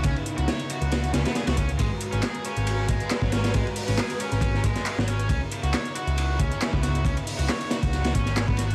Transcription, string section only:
X:1
M:4/4
L:1/8
Q:"Swing 16ths" 1/4=137
K:C#dor
V:1 name="String section"
[C,B,DE]8 | [G,FAB]8- | [G,FAB]8 | [C,B,DE]8- |
[C,B,DE]8 |]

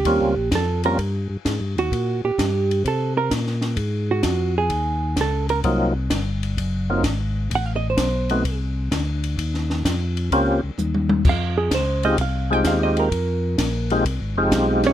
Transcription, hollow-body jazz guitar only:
X:1
M:4/4
L:1/16
Q:"Swing" 1/4=129
K:Ebmix
V:1 name="Hollow-body jazz guitar"
G4 =A2 B2 z6 _G2- | _G2 =G6 =A2 B2 z4 | z2 _G4 A6 =A2 B2 | z16 |
^f =f e c6 z6 z | z16 | f2 A2 c2 e2 f2 g2 (3f2 e2 B2- | B8- B z4 z [Dd]2 |]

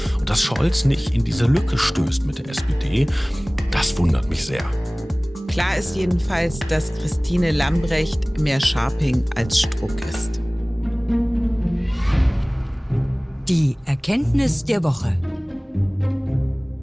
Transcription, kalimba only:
X:1
M:4/4
L:1/16
Q:"Swing 16ths" 1/4=119
K:Am
V:1 name="Kalimba"
z A, G z E A z D z G C E A A z C | z A, G z E A z D z G G, z E A z G | z A, G z E A z D z G G, z E A z G | z A, G z E A z D z G G, z E A z G |
z A, G z E A z D z G A, A E G A, E | A,2 z12 z2 | z16 |]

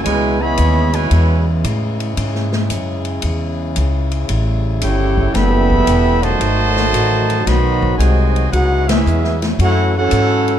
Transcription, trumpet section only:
X:1
M:4/4
L:1/8
Q:"Swing" 1/4=113
K:C#m
V:1 name="Trumpet section"
[EBcg] [Gceb]2 [EBcg]2 z3 | z8 | z2 [EAc=g]2 [Aegb]3 [F^Bda]- | [F^Bda]4 [FBd=b]2 [F^Bdg]2 |
[DGBf] [CGBe]2 z [EAcf] [EAcf]3 |]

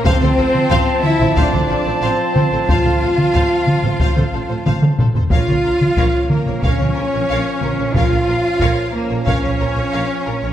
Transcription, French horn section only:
X:1
M:4/4
L:1/8
Q:1/4=91
K:F
V:1 name="French horn section"
C3 E D2 C2 | F6 z2 | F3 B, _D4 | F3 B, _D4 |]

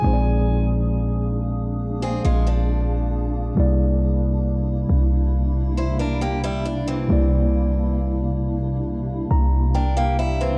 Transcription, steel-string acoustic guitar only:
X:1
M:4/4
L:1/16
Q:1/4=68
K:Cm
V:1 name="Steel-string acoustic guitar"
z8 z [CA] [A,F] [F,D]4- [F,D] | z8 z2 [=Ec] [DB] [B,G] [G,E] D [=E,C]- | [=E,C]4- [E,C] z6 z [DB] [B,G] [G,=E] [E,C] |]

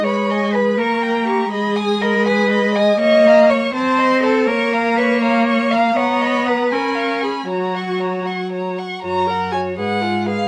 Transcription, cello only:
X:1
M:6/8
L:1/8
Q:3/8=81
K:F#
V:1 name="Cello"
c2 B _B2 =G | G2 A B2 d | d2 c =c2 =A | A2 B c2 e |
c2 B A2 G | F3 z3 | F,,3 _A,,3 |]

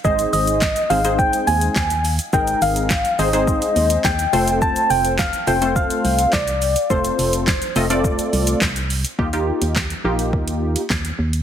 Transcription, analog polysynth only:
X:1
M:4/4
L:1/16
Q:1/4=105
K:Eb
V:1 name="Analog polysynth"
[A,CEAc]4 z2 [A,CEAc] [A,CEAc]4- [A,CEAc] z4 | [A,CEAB]4 z2 [A,CEAc] [A,CEAc]4- [A,CEAc] z2 [=A,CF=Ac]2- | [=A,CF=Ac]4 z2 [A,CFAc] [A,CFAc]4- [A,CFAc] z4 | [=A,CF=Ac]4 z2 [A,CFAe] [A,CFAd]4- [A,CFAd] z4 |
[B,EFG] [B,EFG]3 z2 [B,EFG]4- [B,EFG] z4 z |]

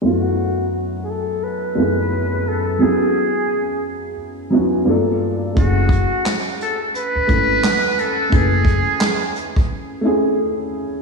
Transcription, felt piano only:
X:1
M:4/4
L:1/8
Q:"Swing 16ths" 1/4=87
K:F#m
V:1 name="Felt piano"
[F,,A,B,EF]4 z [F,,A,B,EG]3 | [F,B,CEG]4 z [F,B,CEF] [=G,,_B,D=FA]2 | [A,CEG]4 z [A,CEB]3 | [A,CEB]4 z [A,CEG]3 |]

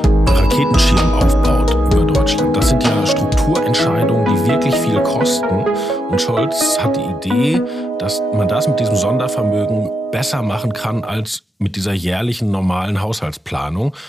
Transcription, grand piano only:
X:1
M:4/4
L:1/8
Q:1/4=128
K:G#m
V:1 name="Grand piano" clef=bass
D, G, D, B, D, D3 | D, G, D, B, D, D3 | E, G, E, B, E, E3- | E2 z6 |
z8 | z8 |]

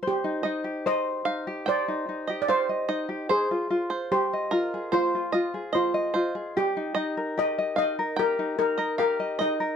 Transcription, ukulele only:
X:1
M:4/4
L:1/16
Q:1/4=74
K:Cm
V:1 name="Ukulele"
c E E G c2 E G c E E G c e E G | c F F2 c e F A c F F A c e F A | G E E B G e E B G E E B G e E B |]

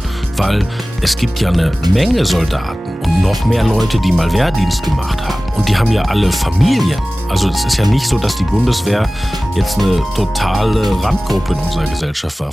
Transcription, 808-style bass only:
X:1
M:4/4
L:1/16
Q:1/4=160
K:Fm
V:1 name="808-style bass" clef=bass
B,,,2 B,,,4 B,,4 B,,,6 | B,,,2 B,,,4 B,,,4 B,,,2 z4 | F,,,2 F,,,2 F,,2 F,,,4 F,,,6- | F,,,2 F,,,2 C,,2 F,,,4 F,,,4 C,, F,,, |
B,,,2 B,,,2 B,,,2 B,,4 B,,,6- | B,,,2 B,,,2 B,,2 B,,,4 B,,,2 F,,2 B,, F,, | F,,,2 F,,,2 F,,2 F,,,4 F,,,6- | F,,,2 F,,,2 C,,2 F,,,4 F,,,4 C,, F,,, |]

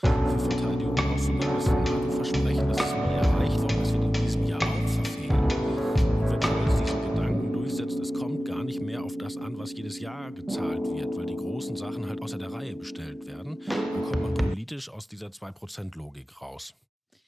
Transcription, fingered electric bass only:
X:1
M:4/4
L:1/16
Q:"Swing 16ths" 1/4=66
K:Bm
V:1 name="Fingered electric bass" clef=bass
B,,,4 C,,2 z B,,, z2 C,,2 z F,,, A,,,2 | A,,,4 A,,,2 z C,, z2 A,,,2 A,,,2 z A,,, | z16 | z16 |]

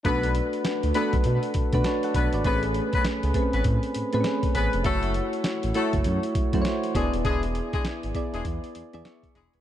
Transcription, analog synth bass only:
X:1
M:4/4
L:1/16
Q:"Swing 16ths" 1/4=100
K:Bdor
V:1 name="Analog synth bass" clef=bass
B,,,3 z2 D,, z B,,, B,, z B,, B,, z2 B,,, G,,, | A,,,3 z2 C,, z A,,, A,, z A,, A,, z2 A,,, =F,,, | F,,,3 z2 A,,, z F,,, F,, z F,, F,, z2 E,,, ^D,,, | E,,,3 z2 G,,, z E,,, E,, z E,, E,, z2 E,,, ^D,,, |]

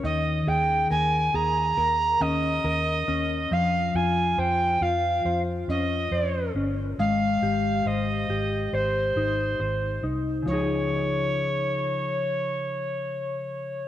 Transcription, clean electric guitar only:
X:1
M:4/4
L:1/8
Q:1/4=69
K:Dblyd
V:1 name="Clean electric guitar"
E, A B A B D B D | F, F c F c D c D | A, G c G c E c E | [D,F,EA]8 |]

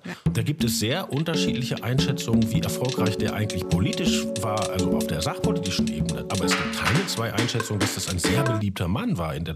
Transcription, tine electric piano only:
X:1
M:4/4
L:1/16
Q:"Swing 16ths" 1/4=139
K:F#m
V:1 name="Tine electric piano"
z12 [F,CA] z3 | z2 [F,CA] z8 [F,CA] z4 | z12 [F,CA] z3 | z2 [F,CA] z8 [F,CA] z4 |
z12 [F,CA] z3 |]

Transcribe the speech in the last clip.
ja? Da gibt es sehr unterschiedliche Einschätzungen, wie erfolgreich der eigentlich politisch war, also auf der sachpolitischen Ebene. Aber es gibt keine zwei Einschätzungen, dass das ein sehr beliebter Mann war in der